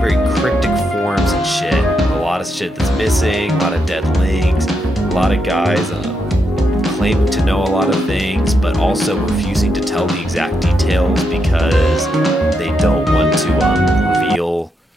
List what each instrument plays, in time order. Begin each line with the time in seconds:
Already playing: string section C3 F3 G#3 F4, analog synth lead F5
0.09 analog synth bass C#2, analog polysynth C4 D#4 F4 G#4, analog synth lead D#5, kick, closed hi-hat
0.25 clean electric guitar A#3
0.36 analog synth lead C#5, muted clean electric guitar stroke, snare, clap, closed hi-hat
0.51 analog synth bass C2, clean electric guitar A#3
0.63 analog synth bass F1, clean electric guitar G#3, analog synth lead F5, closed hi-hat
0.78 analog synth bass F#1, closed hi-hat
0.90 string section D#3, analog synth lead F5
1.17 analog synth bass F1, analog polysynth F3 C4 D#4 F4 G#4, kick, snare, crash
1.71 analog synth bass F1, analog polysynth F3 C4 D#4 F4 G#4, analog synth lead D#5, kick, snare
1.98 analog synth bass C#2, string section C#3 F3 D#4, analog polysynth C4 D#4 F4 G#4, kick, snare
2.79 analog synth bass C#2, analog polysynth C4 D#4 F4, kick, snare, crash
3.06 analog synth bass D#2, analog polysynth C#4 F4 F#4 A#4, kick, closed hi-hat
3.22 muted clean electric guitar stroke
3.34 clean electric guitar D#4, closed hi-hat
3.49 analog synth bass D#3, clean electric guitar C#4, closed hi-hat
3.60 clean electric guitar C#4, snare, clap, closed hi-hat
3.76 analog synth bass D#2
3.87 analog polysynth C#4 F4 F#4 A#4, muted clean electric guitar stroke, closed hi-hat
4.03 analog synth bass D#2, clean electric guitar A#3
4.15 analog synth bass C#2, clean electric guitar G#3, kick, closed hi-hat
4.29 analog polysynth C#4 F4 F#4 A4, muted clean electric guitar stroke
4.37 analog polysynth A#4
4.42 analog synth bass D#2, kick, closed hi-hat
4.57 clean electric guitar A#3
4.69 muted clean electric guitar stroke, snare, clap, closed hi-hat
4.84 analog synth bass C#2, clean electric guitar A#3
4.95 analog synth bass G#1, clean electric guitar G#3, analog polysynth C4 D#4 F#4 A#4, closed hi-hat
5.11 analog synth bass F#1, closed hi-hat
5.23 analog synth bass G#1, clean electric guitar G#3, kick, closed hi-hat
5.50 clean electric guitar C4, closed hi-hat
5.65 analog synth bass G#2, muted clean electric guitar stroke, closed hi-hat
5.76 snare, clap, closed hi-hat
5.92 analog synth bass G#1
6.03 clean electric guitar A#3, analog polysynth C4 D#4 F#4 A#4, closed hi-hat
6.19 analog synth bass G#1
6.31 analog synth bass F#1, muted clean electric guitar stroke, kick, closed hi-hat
6.46 analog polysynth C4 D#4 F#4 G#4
6.58 analog synth bass A#1, clean electric guitar C4, kick, closed hi-hat
6.73 clean electric guitar G#3
6.85 snare, clap, closed hi-hat
7.00 analog synth bass G#1, clean electric guitar G#3
7.12 analog synth bass C#2, analog polysynth C4 D#4 F4 G4, muted clean electric guitar stroke, kick, closed hi-hat
7.19 analog polysynth G#4
7.27 analog synth bass C2, clean electric guitar C4, closed hi-hat
7.39 analog synth bass C#2, kick, closed hi-hat
7.54 muted clean electric guitar stroke
7.66 clean electric guitar C#4, closed hi-hat
7.81 analog synth bass C#3, clean electric guitar C4, closed hi-hat
7.93 clean electric guitar C4, snare, clap, closed hi-hat
8.08 analog synth bass C#2
8.20 analog polysynth C4 D#4 F4 G#4, muted clean electric guitar stroke, closed hi-hat
8.36 analog synth bass C#2, clean electric guitar A#3
8.47 analog synth bass C2, clean electric guitar G#3, kick, closed hi-hat
8.62 analog polysynth C4 D#4 F4 G#4, muted clean electric guitar stroke
8.74 analog synth bass C#2, kick, closed hi-hat
8.90 clean electric guitar A#3
9.01 muted clean electric guitar stroke, snare, clap, closed hi-hat
9.16 analog synth bass C2, clean electric guitar A#3
9.28 analog synth bass F1, clean electric guitar G#3, closed hi-hat
9.43 analog synth bass F#1, closed hi-hat
9.55 analog synth bass F1, clean electric guitar G#3, analog polysynth C4 D#4 F4 G#4, kick, closed hi-hat
9.82 clean electric guitar C4, closed hi-hat
9.97 analog synth bass F2, muted clean electric guitar stroke, closed hi-hat
10.09 snare, clap, closed hi-hat
10.24 analog synth bass F1
10.36 clean electric guitar A#3, analog polysynth C4 D#4 F4 G#4, closed hi-hat
10.52 analog synth bass F1
10.63 analog synth bass F2, muted clean electric guitar stroke, kick, closed hi-hat
10.78 analog synth bass D#2, analog polysynth C4 D#4 F4 G#4
10.90 clean electric guitar C4, kick, closed hi-hat
11.05 analog synth bass C2, clean electric guitar G#3
11.17 snare, clap, closed hi-hat
11.33 analog synth bass G#1, clean electric guitar G#3
11.44 analog synth bass F1, muted clean electric guitar stroke, kick, closed hi-hat
11.59 analog synth bass C#2, clean electric guitar C4, closed hi-hat
11.71 analog synth bass D#2, string section D#3 F#3 A#3 C#4 F5, analog polysynth C#4 F4 F#4 A#4, analog synth lead C5, kick, closed hi-hat, crash
11.87 muted clean electric guitar stroke
11.99 clean electric guitar D#4, analog synth lead C#5, closed hi-hat
12.14 analog synth bass D#3, clean electric guitar C#4, closed hi-hat
12.25 clean electric guitar C#4, snare, clap, closed hi-hat
12.41 analog synth bass D#2
12.52 analog synth lead D#5, muted clean electric guitar stroke, closed hi-hat
12.68 analog synth bass D#2, clean electric guitar A#3
12.79 analog synth bass C#2, clean electric guitar G#3, kick, closed hi-hat
12.95 muted clean electric guitar stroke
13.06 analog synth bass D#2, analog polysynth C#4 F4 F#4 G4, analog synth lead D#5, kick, closed hi-hat
13.13 analog polysynth G#4
13.22 clean electric guitar A#3
13.33 muted clean electric guitar stroke, snare, clap, closed hi-hat
13.49 analog synth bass C#2, clean electric guitar A#3
13.60 analog synth bass G#1, string section C3 G#3 F#4, clean electric guitar G#3, analog polysynth C4 D#4 F#4 A#4, analog synth lead F#5, closed hi-hat
13.76 analog synth bass F#1, closed hi-hat
13.88 analog synth bass G#1, clean electric guitar G#3, analog synth lead F#5, kick, closed hi-hat
14.15 clean electric guitar C4, closed hi-hat
14.30 analog synth bass G#2, muted clean electric guitar stroke, closed hi-hat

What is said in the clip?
very cryptic forums and shit with a lot of shit that's missing, a lot of dead links, a lot of guys um, claiming to know a lot of things, but also refusing to tell the exact details because they don't want to um, reveal